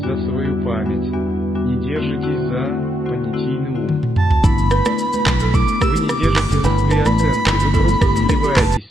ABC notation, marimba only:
X:1
M:4/4
L:1/16
Q:1/4=109
K:G
V:1 name="Marimba"
[E,,G,B,DF]3 [E,,G,B,DF] z2 [E,,G,B,DF]2 [E,,G,B,DF]2 z [E,,G,B,DF] z2 [D,A,CEF]2 | [D,A,CEF]3 [D,A,CEF] z2 [D,A,CEF]2 [D,A,CEF]2 z [D,A,CEF] z4 | [A,B,DE]3 [A,B,DE] z2 [A,B,DE]2 [A,B,DE]2 z [A,B,DE] z4 | [A,B,DE]3 [A,B,DE] z2 [A,B,DE]2 [A,B,DE]2 z [A,B,DE] z4 |]